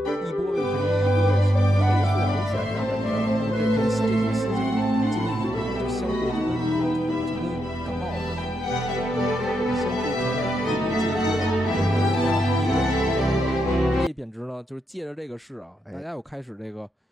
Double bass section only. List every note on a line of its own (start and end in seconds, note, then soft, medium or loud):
0.54 2.49 G1 soft
2.53 5.49 A1 soft
5.53 6.55 B1 soft
6.56 8.41 E1 soft
8.66 9.10 E1 soft
9.16 9.60 E1 soft
9.68 10.11 E1 soft
10.17 10.61 E1 soft
10.67 11.10 F#1 soft
11.16 11.60 F#1 soft
11.67 12.11 G1 soft
12.16 12.60 G1 soft
12.67 13.10 C2 soft
13.16 13.60 C2 soft
13.67 14.07 C2 soft